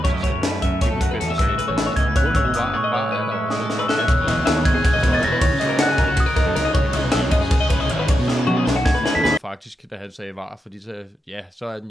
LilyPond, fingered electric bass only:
\new Staff \with { instrumentName = "Fingered electric bass" } { \clef bass \time 7/8 \key a \lydian \tempo 4 = 157 fis,8 r16 fis,8. fis,8 r16 fis,8. e,8 | a,,8 r16 a,,8 r16 cis,8. a,,8. fis,,8 | r2. r8 | e,,8 e,,16 dis,16 dis,8 gis,,8 r16 e,,8. e,,16 r16 |
dis,16 cis4~ cis16 cis,8 r8. fis,16 cis,16 r16 | cis,8 cis,16 b,,16 b,,8 fis,8 r16 cis,8. gis,,8 | r16 b,4~ b,16 b,,8 r8. e,16 dis,16 r16 | }